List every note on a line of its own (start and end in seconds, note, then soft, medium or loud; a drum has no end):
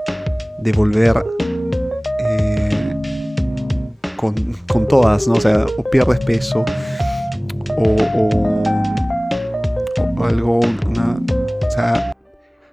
0.00 0.60 D#5 medium
0.07 0.57 G1 medium
0.07 snare loud
0.07 closed hi-hat medium
0.27 kick medium
0.40 closed hi-hat medium
0.60 muted upright bass stroke soft
0.73 1.23 G#1 loud
0.73 kick loud
0.73 closed hi-hat medium
0.93 closed hi-hat soft
1.05 1.26 A#4 medium
1.05 kick medium
1.05 closed hi-hat medium
1.25 1.40 G#4 medium
1.25 muted upright bass stroke soft
1.39 2.05 D#2 medium
1.39 1.85 F3 medium
1.39 1.85 A#3 soft
1.39 1.86 C4 medium
1.39 1.74 A#4 medium
1.39 snare loud
1.39 closed hi-hat medium
1.73 1.92 C5 medium
1.73 kick medium
1.73 closed hi-hat medium
1.91 1.98 C#5 medium
2.04 2.55 C2 medium
2.04 2.24 D#5 loud
2.04 closed hi-hat medium
2.25 3.86 D#5 medium
2.39 kick medium
2.39 closed hi-hat medium
2.57 muted upright bass stroke soft
2.57 kick medium
2.57 snare soft
2.71 3.21 F1 medium
2.71 3.34 D#3 medium
2.71 3.34 A3 medium
2.71 3.35 C#4 medium
2.71 snare loud
2.71 closed hi-hat medium
3.04 open hi-hat soft
3.24 muted upright bass stroke soft
3.37 3.87 A#1 loud
3.37 3.83 C#3 medium
3.37 3.84 G#3 soft
3.37 3.84 C4 medium
3.37 kick loud
3.37 closed hi-hat medium
3.57 closed hi-hat soft
3.70 kick medium
3.70 closed hi-hat medium
3.90 muted upright bass stroke soft
4.04 4.67 F2 medium
4.04 snare loud
4.04 closed hi-hat medium
4.37 kick medium
4.37 closed hi-hat medium
4.68 5.19 C#2 medium
4.68 4.87 C5 medium
4.68 kick medium
4.68 closed hi-hat medium
4.88 5.22 G#4 medium
5.02 kick medium
5.02 closed hi-hat medium
5.20 5.35 G4 medium
5.20 muted upright bass stroke soft
5.33 5.85 A1 medium
5.33 5.68 G#4 medium
5.33 snare loud
5.33 closed hi-hat medium
5.55 kick medium
5.66 5.75 A#4 medium
5.66 closed hi-hat medium
5.85 5.99 C5 medium
5.85 muted upright bass stroke soft
5.99 6.51 A#1 medium
5.99 8.28 C3 medium
5.99 8.28 C#3 medium
5.99 8.28 G#3 soft
5.99 6.49 C#5 medium
5.99 kick loud
5.99 closed hi-hat loud
6.21 closed hi-hat medium
6.34 closed hi-hat medium
6.52 6.96 D#5 medium
6.52 muted upright bass stroke soft
6.67 7.30 F2 medium
6.67 snare loud
6.67 closed hi-hat medium
7.00 7.31 F5 medium
7.00 kick medium
7.00 closed hi-hat medium
7.32 7.83 G1 loud
7.32 closed hi-hat medium
7.66 8.02 D#5 medium
7.66 closed hi-hat medium
7.85 muted upright bass stroke soft
7.85 kick medium
7.85 snare soft
7.98 8.31 G1 medium
7.98 8.45 F5 loud
7.98 snare loud
7.98 closed hi-hat medium
8.31 9.13 G#1 medium
8.31 9.27 F3 medium
8.31 9.27 A#3 medium
8.31 9.28 C4 medium
8.31 kick loud
8.31 closed hi-hat medium
8.45 8.67 D#5 loud
8.65 9.11 G5 loud
8.65 closed hi-hat loud
8.85 closed hi-hat medium
8.97 kick medium
8.97 closed hi-hat medium
9.11 9.33 F5 loud
9.17 muted upright bass stroke soft
9.31 9.80 A#1 loud
9.31 9.54 C#5 medium
9.31 snare loud
9.31 closed hi-hat medium
9.54 9.76 D#5 medium
9.64 kick medium
9.64 closed hi-hat medium
9.77 9.98 C5 medium
9.83 muted upright bass stroke soft
9.96 10.46 G#1 loud
9.96 10.27 F3 medium
9.96 10.28 A#3 soft
9.96 10.28 C4 medium
9.96 10.08 D#5 medium
9.96 kick medium
9.96 closed hi-hat medium
10.20 10.50 A#4 medium
10.30 kick medium
10.30 closed hi-hat medium
10.49 muted upright bass stroke medium
10.62 11.12 G1 loud
10.62 snare loud
10.62 closed hi-hat medium
10.82 kick medium
10.95 11.42 F3 medium
10.95 11.43 A#3 medium
10.95 11.43 C4 medium
10.95 closed hi-hat medium
11.14 muted upright bass stroke soft
11.28 11.78 G#1 loud
11.28 11.64 C5 loud
11.28 kick loud
11.28 closed hi-hat loud
11.48 closed hi-hat medium
11.61 11.82 D#5 medium
11.61 kick medium
11.61 closed hi-hat medium
11.80 12.13 F5 loud
11.80 muted upright bass stroke soft
11.94 12.13 C2 medium
11.94 snare loud
11.94 closed hi-hat medium